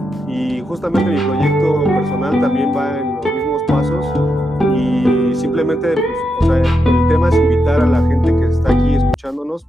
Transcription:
0.00 0.91 A1 soft
0.00 0.45 A2 soft
0.00 0.91 D3 soft
0.00 0.91 G3 soft
0.94 3.63 G2 medium
0.94 1.43 G4 medium
1.40 3.18 D3 soft
1.40 1.88 A4 medium
1.85 3.64 G3 medium
1.85 2.32 G4 medium
2.32 4.09 B3 soft
2.32 3.25 G4 medium
3.25 3.66 A4 medium
3.69 6.37 D2 medium
3.69 5.46 B4 medium
4.15 5.92 D3 soft
4.60 6.37 G3 medium
4.60 4.73 G4 medium
5.05 6.37 B3 soft
5.05 5.93 G4 medium
5.97 6.85 B4 medium
6.40 8.64 E1 medium
6.40 7.30 E3 medium
6.86 7.76 B3 soft
6.86 7.32 B4 medium
7.32 8.22 E3 medium
7.32 8.69 A4 medium
7.77 8.67 B3 soft
8.24 9.14 E3 medium
8.68 9.11 F#1 medium
8.68 9.14 B3 soft
8.68 9.12 G4 medium

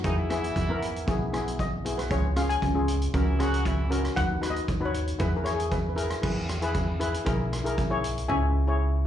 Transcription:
0.00 0.16 D#3 medium
0.00 0.20 B3 medium
0.00 0.16 D#4 loud
0.00 0.65 C#5 medium
0.04 0.51 E2 medium
0.04 0.20 E4 medium
0.04 0.20 G#4 medium
0.04 kick loud
0.04 closed hi-hat medium
0.17 1.16 E3 medium
0.17 1.16 E4 loud
0.30 0.53 B3 medium
0.30 0.53 E4 medium
0.30 0.54 G#4 loud
0.30 cross-stick medium
0.30 closed hi-hat medium
0.44 closed hi-hat medium
0.56 1.02 E2 loud
0.56 kick medium
0.56 closed hi-hat medium
0.69 0.92 B3 medium
0.69 0.93 E4 medium
0.69 0.93 A#4 loud
0.82 closed hi-hat medium
0.96 closed hi-hat medium
1.07 2.00 B1 loud
1.07 1.23 B3 medium
1.07 1.23 E4 medium
1.07 1.23 G#4 medium
1.07 kick loud
1.07 closed hi-hat medium
1.33 1.64 B3 medium
1.33 1.64 E4 medium
1.33 1.64 G#4 medium
1.33 cross-stick medium
1.33 closed hi-hat medium
1.48 closed hi-hat medium
1.59 2.00 D#5 medium
1.59 kick medium
1.59 closed hi-hat medium
1.85 2.01 B3 medium
1.85 2.01 E4 medium
1.85 2.01 G#4 medium
1.85 closed hi-hat medium
1.98 2.11 B4 medium
1.98 cross-stick medium
1.98 closed hi-hat medium
2.10 2.57 C#2 medium
2.10 2.26 C#4 medium
2.10 2.26 F4 medium
2.10 2.26 G#4 medium
2.10 2.37 C#5 loud
2.10 kick loud
2.10 closed hi-hat medium
2.36 2.59 C#4 medium
2.36 2.60 F4 medium
2.36 2.60 G#4 medium
2.36 2.49 F5 loud
2.36 cross-stick medium
2.36 closed hi-hat medium
2.49 3.74 G#5 loud
2.49 closed hi-hat medium
2.62 3.08 C#2 loud
2.62 kick medium
2.62 closed hi-hat medium
2.74 2.98 C#4 medium
2.74 2.98 F4 medium
2.74 2.98 G#4 medium
2.88 closed hi-hat medium
3.02 closed hi-hat medium
3.12 4.06 C#2 loud
3.12 3.37 E3 medium
3.12 3.29 C#4 medium
3.12 3.37 E4 medium
3.12 3.29 F#4 medium
3.12 3.30 A#4 medium
3.12 kick loud
3.12 closed hi-hat medium
3.39 3.65 F#3 loud
3.39 3.70 C#4 loud
3.39 3.65 F#4 loud
3.39 3.71 F#4 medium
3.39 3.71 G#4 loud
3.39 cross-stick medium
3.39 closed hi-hat medium
3.54 closed hi-hat medium
3.65 4.04 E3 medium
3.65 4.04 E4 medium
3.65 kick medium
3.65 closed hi-hat medium
3.90 4.06 C#4 medium
3.90 4.06 F#4 medium
3.90 4.07 A#4 loud
3.90 closed hi-hat medium
4.05 cross-stick medium
4.05 closed hi-hat medium
4.15 4.63 D#2 loud
4.15 4.32 D#4 medium
4.15 4.32 F#4 medium
4.15 4.32 B4 medium
4.15 4.48 F#5 loud
4.15 kick loud
4.15 closed hi-hat medium
4.41 4.65 D#4 medium
4.41 4.65 F#4 medium
4.41 4.66 B4 medium
4.41 cross-stick medium
4.41 closed hi-hat medium
4.50 4.82 D#5 medium
4.56 closed hi-hat medium
4.68 5.15 D#2 loud
4.68 kick medium
4.68 closed hi-hat medium
4.80 5.04 D#4 medium
4.80 5.04 F#4 medium
4.80 5.04 B4 medium
4.85 5.21 C#5 medium
4.94 closed hi-hat medium
5.07 closed hi-hat medium
5.19 6.13 E2 loud
5.19 5.35 E4 medium
5.19 5.35 G#4 medium
5.19 5.35 B4 medium
5.19 5.38 B4 medium
5.19 kick loud
5.19 closed hi-hat medium
5.37 5.54 A#4 medium
5.44 5.76 E4 medium
5.44 5.76 G#4 medium
5.44 5.76 C#5 medium
5.44 cross-stick medium
5.44 closed hi-hat medium
5.54 5.71 G#4 medium
5.60 closed hi-hat medium
5.71 5.79 B4 medium
5.71 kick medium
5.71 closed hi-hat medium
5.80 5.86 B4 medium
5.89 5.94 B4 medium
5.95 6.12 E4 medium
5.95 6.12 G#4 medium
5.95 6.12 A#4 medium
5.95 6.02 B4 medium
5.95 closed hi-hat medium
6.03 6.09 B4 medium
6.10 6.17 B4 medium
6.10 cross-stick medium
6.10 closed hi-hat medium
6.21 7.16 E2 loud
6.21 6.45 E4 medium
6.21 6.46 G#4 medium
6.21 6.46 B4 medium
6.21 kick loud
6.21 crash loud
6.49 cross-stick medium
6.49 closed hi-hat medium
6.61 6.85 E4 medium
6.61 6.85 G#4 medium
6.61 6.85 B4 loud
6.61 closed hi-hat medium
6.74 kick medium
6.74 closed hi-hat medium
7.00 7.16 E4 medium
7.00 7.16 G#4 medium
7.00 7.16 B4 loud
7.00 closed hi-hat medium
7.14 closed hi-hat medium
7.25 8.19 B1 loud
7.25 7.48 E4 medium
7.25 7.49 G#4 medium
7.25 7.49 A#4 medium
7.25 kick loud
7.25 cross-stick medium
7.25 closed hi-hat medium
7.53 cross-stick medium
7.53 closed hi-hat medium
7.64 7.79 E4 medium
7.64 7.80 G#4 medium
7.64 7.80 A#4 loud
7.64 closed hi-hat medium
7.78 kick medium
7.78 closed hi-hat medium
7.90 8.13 E4 medium
7.90 8.13 G#4 medium
7.90 8.14 C#5 loud
8.04 closed hi-hat medium
8.18 closed hi-hat medium
8.28 9.07 C#2 loud
8.28 8.52 E4 medium
8.28 8.52 G#4 medium
8.28 8.52 C#5 medium
8.28 9.02 E5 medium
8.28 9.02 G#5 loud
8.67 8.90 E4 medium
8.67 8.91 G#4 medium
8.67 8.91 C#5 medium

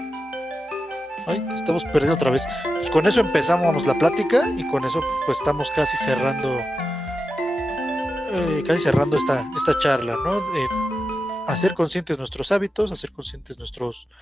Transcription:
0.00 0.13 C4 medium
0.00 0.11 G5 medium
0.00 0.52 G5 medium
0.11 0.70 G5 medium
0.11 0.71 B5 medium
0.11 shaker medium
0.33 0.72 C5 medium
0.51 1.10 D5 medium
0.51 shaker medium
0.69 0.91 G4 medium
0.69 0.87 A5 medium
0.69 1.10 A5 medium
0.69 shaker soft
0.88 1.29 C5 medium
0.88 1.07 G5 medium
0.88 shaker medium
1.09 1.28 A5 medium
1.28 1.69 A3 medium
1.28 1.88 C5 medium
1.28 1.34 A5 medium
1.28 shaker medium
1.47 1.68 A4 medium
1.47 1.87 G5 medium
1.47 shaker soft
1.69 2.08 A4 medium
1.69 shaker medium
1.86 2.28 C5 medium
1.86 2.13 F5 medium
2.07 2.47 F3 medium
2.07 2.25 F5 medium
2.07 shaker medium
2.17 2.35 E5 medium
2.27 2.44 F5 medium
2.36 2.48 D5 medium
2.36 2.55 G5 medium
2.45 2.66 E5 medium
2.45 2.64 F5 medium
2.45 shaker medium
2.56 2.74 E5 medium
2.65 3.05 F4 medium
2.65 2.84 D5 medium
2.65 2.87 F5 loud
2.75 2.94 C5 medium
2.86 3.03 B4 medium
2.86 3.16 A5 medium
2.86 shaker medium
2.95 3.14 A4 medium
3.04 3.25 C4 medium
3.04 3.23 B4 medium
3.04 shaker soft
3.14 3.33 C5 medium
3.14 3.25 B5 medium
3.24 3.43 B4 medium
3.24 3.64 A5 loud
3.24 shaker medium
3.34 3.53 A4 medium
3.44 3.63 B4 medium
3.55 3.73 A4 medium
3.63 4.03 G3 medium
3.63 3.82 G4 medium
3.63 3.83 G5 loud
3.63 shaker medium
3.74 3.92 F4 medium
3.84 4.02 E4 medium
3.84 4.25 G5 loud
3.84 shaker soft
3.94 4.12 F4 medium
4.04 4.43 G4 medium
4.04 shaker medium
4.13 4.31 F4 medium
4.22 4.41 E4 medium
4.32 4.51 F4 medium
4.41 4.81 C4 medium
4.41 4.48 A5 loud
4.41 shaker medium
4.61 4.81 G5 medium
4.61 5.21 G5 medium
4.80 5.41 C6 loud
4.80 5.41 C6 medium
4.80 shaker medium
5.02 5.41 C5 medium
5.21 5.80 D5 medium
5.21 shaker medium
5.31 shaker soft
5.40 5.60 G4 medium
5.40 5.80 A5 medium
5.40 5.61 B5 medium
5.40 shaker soft
5.59 6.00 C5 medium
5.59 6.20 A5 loud
5.59 shaker medium
5.99 6.39 A3 medium
5.99 6.59 C5 medium
5.99 shaker medium
6.19 6.37 A4 medium
6.19 6.81 G5 loud
6.19 shaker soft
6.39 6.78 A4 medium
6.39 shaker medium
6.58 6.98 E5 medium
6.78 7.17 F3 medium
6.78 7.32 F5 medium
6.78 shaker medium
7.07 7.26 F5 medium
7.07 shaker soft
7.17 7.36 E5 medium
7.17 shaker medium
7.28 7.46 D5 medium
7.28 7.41 B5 medium
7.37 7.77 F4 medium
7.37 7.56 E5 medium
7.37 8.56 A5 loud
7.37 shaker soft
7.48 7.65 F5 medium
7.57 7.76 E5 medium
7.57 shaker medium
7.69 7.86 D5 medium
7.78 7.96 C4 medium
7.78 7.95 C5 medium
7.89 8.06 D5 medium
7.97 8.15 C5 medium
7.97 shaker medium
8.09 8.25 B4 medium
8.17 8.34 C5 medium
8.26 8.45 B4 medium
8.26 shaker soft
8.36 8.75 G3 medium
8.36 8.55 A4 medium
8.36 shaker medium
8.46 8.64 G4 medium
8.46 shaker soft
8.56 8.74 F4 medium
8.66 8.75 G4 medium
8.66 shaker soft
8.75 8.93 F4 medium
8.75 9.14 G4 medium
8.75 shaker medium
8.85 9.03 E4 medium
8.95 9.12 F4 medium
8.95 shaker soft
9.04 9.22 E4 medium
9.13 9.53 C4 medium
9.13 9.33 C6 medium
9.13 shaker medium
9.33 9.92 G5 medium
9.33 9.42 B5 medium
9.53 10.11 B5 medium
9.53 10.09 E6 loud
9.53 shaker medium
9.73 10.12 C5 medium
9.92 10.51 D5 medium
9.92 shaker medium
10.02 shaker soft
10.12 10.31 G4 medium
10.12 10.51 A5 medium
10.12 10.34 D6 medium
10.12 shaker soft
10.31 10.69 C5 medium
10.31 10.90 C6 medium
10.31 shaker medium
10.70 11.10 A3 medium
10.70 11.29 C5 medium
10.70 shaker medium
10.91 11.08 A4 medium
10.91 11.50 B5 loud
10.91 shaker soft
11.09 11.49 A4 medium
11.09 shaker medium
11.29 11.69 E5 medium
11.48 11.76 F3 medium
11.48 11.76 A5 medium
11.48 shaker medium
11.69 11.76 C5 medium

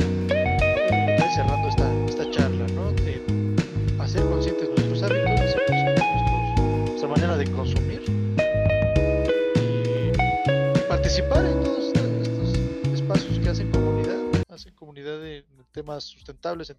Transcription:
0.00 0.47 F#2 medium
0.00 1.74 B3 medium
0.00 1.74 D#4 medium
0.00 1.74 F#4 medium
0.00 1.74 A#4 medium
0.29 0.45 D#5 medium
0.29 ride medium
0.45 0.73 F#1 medium
0.45 0.59 F#5 medium
0.58 0.76 D#5 medium
0.58 kick medium
0.58 ride medium
0.77 0.89 D#5 medium
0.88 1.17 G#2 medium
0.88 ride medium
0.92 1.06 F#5 medium
1.08 1.20 D#5 medium
1.18 2.36 G#5 medium
1.18 muted fingered electric bass stroke soft
1.18 snare loud
1.18 ride medium
1.35 1.76 G#1 medium
1.48 kick medium
1.48 ride medium
1.77 2.06 G#1 medium
1.77 4.13 B3 medium
1.77 4.13 D#4 medium
1.77 4.14 F#4 medium
1.77 4.14 A#4 medium
1.77 kick loud
1.77 ride medium
2.08 ride medium
2.38 2.86 F#2 medium
2.38 snare loud
2.38 ride medium
2.68 ride medium
2.85 3.12 F#1 medium
2.97 kick medium
2.97 ride medium
3.28 3.56 G#2 medium
3.28 ride medium
3.58 muted fingered electric bass stroke soft
3.58 snare loud
3.58 ride medium
3.75 4.15 G#1 medium
3.88 kick medium
3.88 ride medium
4.17 4.45 C#2 medium
4.17 6.53 D#4 medium
4.17 6.53 E4 medium
4.17 6.53 G#4 medium
4.17 6.53 B4 medium
4.17 kick loud
4.17 ride medium
4.48 ride medium
4.77 5.26 A#2 medium
4.77 snare loud
4.77 ride medium
5.07 5.25 C#5 medium
5.07 ride medium
5.24 5.52 B1 medium
5.24 5.39 F#5 medium
5.37 kick medium
5.37 ride medium
5.41 5.55 C#5 medium
5.58 5.69 C#5 medium
5.67 5.96 C#3 medium
5.67 ride medium
5.72 5.86 F#5 medium
5.87 5.99 C#5 medium
5.97 muted fingered electric bass stroke soft
5.97 snare loud
5.97 ride medium
6.01 7.15 G#5 medium
6.14 6.54 A#1 medium
6.27 kick medium
6.27 ride medium
6.57 6.85 G#1 medium
6.57 8.92 B3 medium
6.57 8.92 D#4 medium
6.57 8.92 F#4 soft
6.57 8.93 A#4 medium
6.57 kick loud
6.57 ride medium
6.86 ride medium
7.16 7.65 F#2 medium
7.16 snare loud
7.16 ride medium
7.46 ride medium
7.64 7.91 F#1 medium
7.76 kick medium
7.76 ride medium
7.94 muted fingered electric bass stroke soft
8.06 8.35 G#2 medium
8.06 ride medium
8.37 8.67 D#5 medium
8.37 muted fingered electric bass stroke soft
8.37 snare medium
8.54 8.94 G#1 medium
8.66 9.26 D#5 medium
8.66 mid tom medium
8.82 floor tom medium
8.96 9.24 C#2 medium
8.96 11.31 D#4 medium
8.96 11.31 E4 medium
8.96 11.31 G#4 medium
8.96 11.31 B4 medium
8.96 kick loud
8.96 ride medium
9.25 ride medium
9.29 10.15 B4 medium
9.55 10.04 A#2 medium
9.55 snare loud
9.55 ride medium
9.85 ride medium
10.03 10.30 B1 medium
10.14 kick medium
10.14 ride medium
10.19 10.47 F#5 medium
10.45 10.74 C#3 medium
10.45 12.22 C#5 medium
10.45 ride medium
10.75 muted fingered electric bass stroke soft
10.75 snare loud
10.75 ride medium
10.92 11.32 C#2 medium
11.05 kick medium
11.05 ride medium
11.35 11.63 C#2 loud
11.35 13.70 C#4 medium
11.35 13.70 D#4 medium
11.35 13.70 E4 medium
11.35 13.70 B4 medium
11.35 kick loud
11.35 ride medium
11.65 ride medium
11.95 12.42 A#2 medium
11.95 snare loud
11.95 ride medium
12.25 ride medium
12.41 12.68 B1 medium
12.54 kick medium
12.54 ride medium
12.71 muted fingered electric bass stroke soft
12.84 13.12 C#3 medium
12.84 ride medium
13.14 muted fingered electric bass stroke soft
13.14 snare loud
13.14 ride medium
13.30 13.70 A1 medium
13.44 kick medium
13.44 ride medium
13.73 14.01 G#1 medium
13.73 14.43 B3 medium
13.73 14.43 D#4 medium
13.73 14.43 F#4 medium
13.73 14.43 A#4 medium
13.73 kick loud
13.73 ride medium
14.04 ride medium
14.33 14.43 F#2 medium
14.33 snare loud
14.33 ride medium

